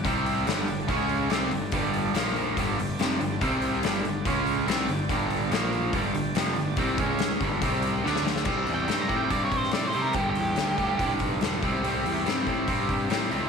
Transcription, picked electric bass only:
\new Staff \with { instrumentName = "Picked electric bass" } { \clef bass \time 4/4 \key g \mixolydian \tempo 4 = 143 c,4 g,,8 g,,8 cis,4 c,8 g,,8 | g,,4 bes,,4 g,,8 g,,8 f,,8 g,,8 | c,4 g,,8 g,,8 cis,4 c,8 g,,8 | g,,4 bes,,4 g,,8 g,,8 f,,8 g,,8 |
c,8 cis,4 g,,8 c,4 d,4 | \key c \lydian c,8 e,8 g,8 a,8 g,8 g,8 a,8 c8 | g,,8 e,8 d,8 d,8 c,8 b,,8 e,,8 c,8 | c,8 e,8 g,8 a,8 g,8 g,8 a,8 cis,8 | }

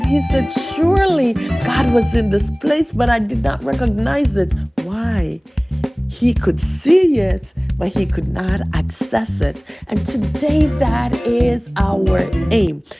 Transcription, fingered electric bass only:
\new Staff \with { instrumentName = "Fingered electric bass" } { \clef bass \time 4/4 \key d \dorian \tempo 4 = 114 e,8 e,16 r8. g,16 r4 e,16 r16 d,16 r16 ees,16 | d,8 d,16 r8. a,,16 r8 c,8 r16 c,8 c,16 r16 | d,8 d,16 r8. f,16 r4 d,16 r16 c,16 r16 ees,16 | d,8 d,16 r8. a,,16 r8 c,8 r16 c,8 c,16 r16 |
e,8 e,16 r8. g,16 r4 e,16 r16 d,16 r16 ees,16 | d,8. c,16 r8 d,16 r8 f,16 r16 c,16 r16 c,16 e,16 ees,16 | }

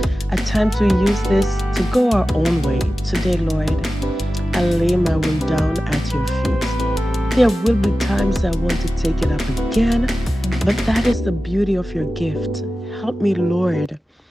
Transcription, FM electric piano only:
\new Staff \with { instrumentName = "FM electric piano" } { \time 4/4 \key g \major \tempo 4 = 173 r2 r8 <a d' fis' g' b'>16 r8. <a d' fis' g' b'>8 | r2 r8 <a d' fis' g' b'>16 r8. <a d' fis' g' b'>8 | r2 r8 <c' d' e' g' b'>16 r8. <c' d' e' g' b'>8 | r2 r8 <c' d' e' g' b'>16 r8. <c' d' e' g' b'>8 |
r2 r8 <a c' e' g' b'>16 r8. <a c' e' g' b'>8 | r2 r8 <a c' e' g' b'>16 r8. <a c' e' fis' b'>8 | r2 r8 <a c' e' fis' b'>16 r8. <a c' e' fis' b'>8 | r2. r8. <a d' fis' g' b'>16~ |
<a d' fis' g' b'>8 r2 <a d' fis' g' b'>16 r8. <a d' fis' g' b'>8 | r2 r8 <a d' fis' g' b'>16 r8. <a d' fis' g' b'>8 | }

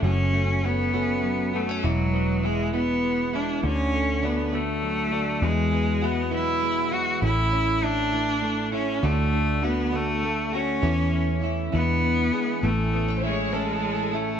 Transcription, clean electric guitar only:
\new Staff \with { instrumentName = "Clean electric guitar" } { \time 6/8 \key a \major \tempo 4. = 67 fis,8 a8 cis'8 a8 fis8 b16 cis'16 | e8 b8 e'8 b8 gis8 e'8 | d8 a8 d'8 a8 fis8 d'8 | e8 b8 fis'8 b8 gis8 fis'8 |
a,8 cis'8 e'4 a8 e'8 | d8 d'8 fis'4 a8 fis'8 | e8 cis'8 e'8 e8 b8 gis'8 | a,8 b16 cis'16 e'8 cis'4 e'8 | }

